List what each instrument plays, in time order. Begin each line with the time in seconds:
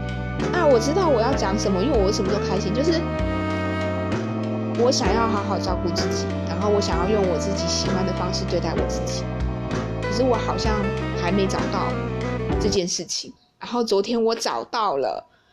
Already playing: fingered electric bass B1, tonewheel organ G3 B3 D4, grand piano D4 F#4 G4 B4, horn section D5 F#5
0.09 ride
0.39 fingered electric bass D2, clean electric guitar E3 G3 D4 F#4, snare, ride
0.44 tenor saxophone A4
0.71 ride
0.75 tenor saxophone E4
1.02 tenor saxophone A4, ride
1.30 fingered electric bass B1, clean electric guitar B2 A3 C4, tonewheel organ C4 F#4, grand piano D#4 F#4 A4 C5, horn section A4, kick, ride
1.34 tonewheel organ A3 D#4, clean electric guitar D#4, horn section C5 D#5
1.38 tenor saxophone D#4
1.63 tenor saxophone A4, ride
1.94 kick, ride
1.99 tenor saxophone D#4
2.24 fingered electric bass D#2, clean electric guitar B2 A3 C4 D#4, snare, ride
2.29 tenor saxophone A4
2.56 tenor saxophone D#4, ride
2.88 tenor saxophone D#4, ride
3.19 fingered electric bass F#2, kick, ride
3.50 ride
3.81 ride
4.12 fingered electric bass A2, clean electric guitar B2 A3 C4 D#4, snare, ride
4.43 ride
4.75 snare, ride
5.03 fingered electric bass G2, clean electric guitar C3 G3 A#3 E4, tonewheel organ A#3 D4 E4 G4, grand piano E4 G4 A#4, tenor saxophone G4, horn section A#4 C5 E5, kick, ride
5.07 grand piano D5
5.36 tenor saxophone D4, ride
5.66 tenor saxophone E4, kick, ride
5.97 fingered electric bass F#2, clean electric guitar C3 G3 A#3 E4, tenor saxophone G4, snare, ride
6.30 tenor saxophone D4, ride
6.61 tenor saxophone E4, ride
6.92 fingered electric bass E2, tenor saxophone G4, kick, ride
7.23 tenor saxophone D4, ride
7.55 tenor saxophone E4, ride
7.84 fingered electric bass C2, clean electric guitar C3 G3 A#3 E4, tenor saxophone E4, snare, ride
8.17 ride
8.48 ride
8.75 fingered electric bass B1, clean electric guitar B2 A3 C4 D#4, tonewheel organ E3 G3 A#3 C#4, grand piano D#4 F#4, kick, ride
8.79 horn section A4 D#5, grand piano A4 C5
9.06 tonewheel organ A3 C4 D#4 F#4, ride
9.40 kick, ride
9.70 fingered electric bass A1, clean electric guitar B2 A3 C4 D#4, snare, ride
10.02 tenor saxophone B4, ride
10.34 tenor saxophone B4, ride
10.52 tenor saxophone A4
10.64 fingered electric bass C2, tenor saxophone B4, kick, ride
10.83 tenor saxophone A4
10.97 tenor saxophone D#4, ride
11.14 tenor saxophone A4
11.27 ride
11.32 tenor saxophone D#4
11.47 tenor saxophone B3
11.58 fingered electric bass B1, clean electric guitar B2 A3 C4 D#4, snare, ride
11.63 tenor saxophone D#4
11.79 tenor saxophone B3
11.90 tenor saxophone A#3, ride
12.10 tenor saxophone A3
12.21 tenor saxophone B3, snare, ride
12.39 tenor saxophone A3
12.49 fingered electric bass E1, clean electric guitar E3 G3 D4 F#4, tonewheel organ G3 B3 D4, grand piano D4 F#4 G4, horn section D5 F#5, kick, ride
12.53 tenor saxophone G3, grand piano B4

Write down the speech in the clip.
啊，我知道我要讲什么，因为我什么时候开心，就是我想要好好照顾自己，然后我想要用我自己喜欢的方式对待我自己，可是我好像还没找到这件事情，然后昨天我找到了。